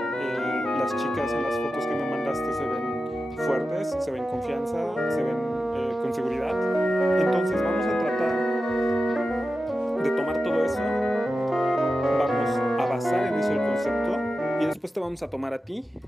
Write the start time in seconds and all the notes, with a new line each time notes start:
Already playing: C#4 F4 A#5
0.01 A#4
0.13 B2 B4
0.38 B3 D#4 F5 F#5
0.63 G#2 B3 F4 D#5 G#5
0.90 B3 F4 C#5 G#5
1.16 A#2 A#3 F4 D5 G#5
1.43 A#3 F4 G#5
1.71 D#3 A#3 F#4 D5 F#5
1.99 A#3 F#4 F#5
2.27 D#3 D#5
2.55 A#3 F#4 F#5
2.83 D#3
3.10 A#3 F#4 F#5
3.37 D#3 A#3 F#4 A#4 D#5
3.65 D#4
3.92 C#4
4.18 B3
4.44 A#3
4.84 G#3
4.96 D#3 A#3 G#4 A#4 D5
6.48 F#3 A#3 F#4 A#4 D#5
6.74 D#4
7.00 C#4
7.27 B3
7.53 G#3 C#4 E4 G#4 B4
7.79 B3
8.06 A#3 B3 F#4 D#5
8.61 A#3 F#4 D#5
9.16 A#3 D4 F4 A#4 F5
9.30 B3
9.43 D4
9.57 D#4
9.70 A#3 C#4
9.97 G4 A#4 D#5
10.23 A#3 D#4
10.49 C#4 G4 A#4 D#5
10.74 G#3 B3 G#4 B4 D#5
11.01 G#4 B4 D#5
11.14 A#3
11.26 C3 C4
11.52 F4 A4 D#5 F5
11.77 C3 D#4
12.03 C#4 A4 D#5 F5
12.28 A#2 B3 A#4 C#5 F5
12.53 A#4 C#5 F5
12.68 A#3
12.78 B2 B3
13.04 F4 F#4 B4 D#5
13.30 G#3 D#4 G#4 B4 F5
13.57 C#4 G#4 B4 F5
13.83 A#3 D4 G#4 A#4 F5
14.10 G#4 A#4 F5
14.38 D#3 D4 F#4 A#4 F#5
14.66 F#4 A#4 F#5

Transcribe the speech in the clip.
eh, las chicas en las fotos que me mandaste se ven fuertes, se ven confianza, se ven eh, con seguridad. Entonces vamos a tratar de tomar todo eso, vamos a basar en eso el concepto y después te vamos a tomar a ti